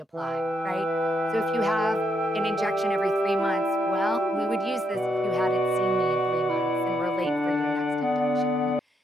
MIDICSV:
0, 0, Header, 1, 5, 480
1, 0, Start_track
1, 0, Key_signature, 1, "minor"
1, 0, Tempo, 810811
1, 89, Time_signature, 3, 2, 24, 8
1, 2007, Tempo, 771208
1, 5369, End_track
2, 0, Start_track
2, 0, Title_t, "Flute"
2, 0, Program_c, 0, 73
2, 82, Note_on_c, 0, 79, 34
2, 2950, Note_off_c, 0, 79, 0
2, 2980, Note_on_c, 0, 78, 41
2, 5369, Note_off_c, 0, 78, 0
2, 5369, End_track
3, 0, Start_track
3, 0, Title_t, "Cor anglais"
3, 0, Program_c, 1, 69
3, 79, Note_on_c, 1, 76, 36
3, 2977, Note_on_c, 1, 74, 41
3, 2986, Note_off_c, 1, 76, 0
3, 5369, Note_off_c, 1, 74, 0
3, 5369, End_track
4, 0, Start_track
4, 0, Title_t, "Clarinet"
4, 0, Program_c, 2, 71
4, 87, Note_on_c, 2, 71, 59
4, 1057, Note_on_c, 2, 69, 54
4, 1066, Note_off_c, 2, 71, 0
4, 1531, Note_on_c, 2, 67, 58
4, 1539, Note_off_c, 2, 69, 0
4, 2006, Note_on_c, 2, 64, 47
4, 2015, Note_off_c, 2, 67, 0
4, 2507, Note_on_c, 2, 66, 39
4, 2517, Note_off_c, 2, 64, 0
4, 2565, Note_on_c, 2, 64, 40
4, 2574, Note_off_c, 2, 66, 0
4, 2604, Note_on_c, 2, 62, 39
4, 2613, Note_off_c, 2, 64, 0
4, 2668, Note_on_c, 2, 64, 40
4, 2677, Note_off_c, 2, 62, 0
4, 2729, Note_off_c, 2, 64, 0
4, 2974, Note_on_c, 2, 66, 71
4, 3940, Note_on_c, 2, 64, 60
4, 3949, Note_off_c, 2, 66, 0
4, 4410, Note_off_c, 2, 64, 0
4, 4414, Note_on_c, 2, 62, 67
4, 4889, Note_on_c, 2, 59, 59
4, 4898, Note_off_c, 2, 62, 0
4, 5369, Note_off_c, 2, 59, 0
4, 5369, End_track
5, 0, Start_track
5, 0, Title_t, "Bassoon"
5, 0, Program_c, 3, 70
5, 82, Note_on_c, 3, 52, 41
5, 1503, Note_off_c, 3, 52, 0
5, 1526, Note_on_c, 3, 55, 44
5, 2951, Note_off_c, 3, 55, 0
5, 2973, Note_on_c, 3, 47, 48
5, 4225, Note_off_c, 3, 47, 0
5, 4404, Note_on_c, 3, 50, 55
5, 5369, Note_off_c, 3, 50, 0
5, 5369, End_track
0, 0, End_of_file